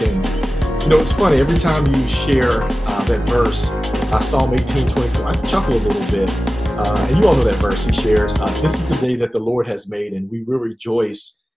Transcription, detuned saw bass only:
X:1
M:4/4
L:1/16
Q:"Swing 16ths" 1/4=159
K:Bbm
V:1 name="Detuned saw bass" clef=bass
E,,,8 E,,,2 E,,,6 | A,,,8 E,,2 E,,,4 z2 | A,,,8 A,,,2 A,,,4- A,,, G,,, | B,,,8 F,,,2 F,,,4 z2 |
B,,,8 B,,,2 B,,,6 | F,,,8 C,,2 C,,4 z2 |]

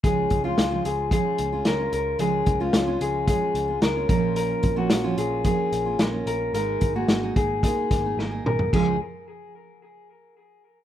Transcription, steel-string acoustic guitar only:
X:1
M:4/4
L:1/16
Q:1/4=110
K:Db
V:1 name="Steel-string acoustic guitar"
[F,A,DF]3 [D,F,A,DF]2 [D,F,A,DF]3 [F,A,DF]3 [A,DF]2 [A,DF]3 | [F,A,DF]3 [D,F,A,DF]2 [D,F,A,DF]3 [F,A,DF]3 [A,DF]2 [A,DF] [B,,F,B,DF]2- | [B,,F,B,DF]3 [B,,F,B,DF]2 [B,,F,B,DF]3 [F,B,DF]3 [B,DF]2 [B,DF]3 | [A,B,EA]3 [A,B,EA]2 [A,B,EA]3 [A,B,EA]3 [B,EA]2 [B,EA]3 |
[D,F,A,FA]2 z12 z2 |]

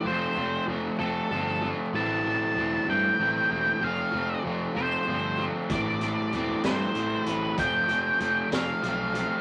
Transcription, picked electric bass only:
X:1
M:6/8
L:1/8
Q:3/8=64
K:Flyd
V:1 name="Picked electric bass" clef=bass
F,,, F,,, F,,, F,,, G,,,2 | A,,,2 E,,, G,, A,,, E,,, | F,,, F,,, F,,, F,,, G,,,2 | A,,,2 E,,, G,, A,,, A,,, |
F,,, F,,, F,,, F,,, B,,,2 |]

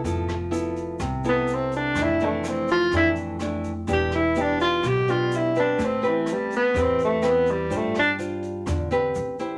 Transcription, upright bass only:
X:1
M:4/4
L:1/8
Q:1/4=125
K:Am
V:1 name="Upright bass" clef=bass
F,,,4 C,,4 | F,,,4 F,,4 | E,,,4 B,,,4 | A,,,4 E,,4 |
G,,,4 E,,2 A,,,2 |]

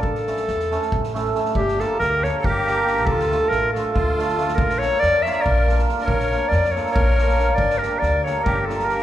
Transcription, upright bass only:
X:1
M:7/8
L:1/8
Q:1/4=139
K:none
V:1 name="Upright bass" clef=bass
A,,,2 E,,2 A,,,3 | G,,,2 D,,2 G,,,3 | D,,2 A,,,2 D,,3 | _B,,,2 F,,2 B,,,3 |
_B,,,2 F,,2 B,,,3 | G,,,2 D,,2 G,,,3 |]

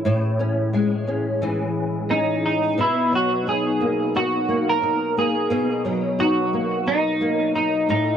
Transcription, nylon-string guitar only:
X:1
M:4/4
L:1/8
Q:"Swing 16ths" 1/4=88
K:B
V:1 name="Nylon-string guitar"
[=A,,E,G,CE] C G, C E,2 C2 | B,, F, D A, D A, D A, | B,, F, D A, D A, D =A,, |]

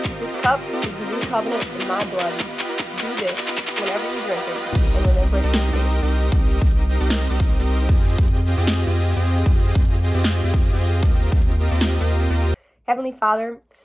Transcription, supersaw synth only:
X:1
M:4/4
L:1/16
Q:1/4=153
K:Cm
V:1 name="Supersaw synth"
[CFGBe]3 [CFGBe]4 [CFGBe] [FGBe]3 [CFGBe]4 [=B,FG=Be] | [=B,FG=B]3 [B,FGBe] [B,FGBe]3 [B,FGBe] [B,FGBe]3 [B,FGBe] B,3 [B,FGBe] | [=B,FG=Be]2 [B,FGBe]2 [B,FGBe]2 [B,FGBe]2 [B,FGBe]2 [B,FGBe]2 [B,FGBe]2 [B,FGBe]2 | [CEGBe]3 z4 [CEGBe]3 [CEGBe]3 [CEGBe]3 |
[CEGBe]3 [CEGBe]4 [CEGBe]3 [CEGBe]3 [CEGBe]3 | [CFGAe]3 [CFGA]4 [CFGAe]3 [CFGAe]3 [CFGAe]3 | [CGe]3 [CFGAe]4 [CFGAe]3 [CFGAe]3 [CFGAe]3 | [CFGBe]3 [CFG]4 [CFGBe]3 [CFGBe]3 [CFGBe]3 |]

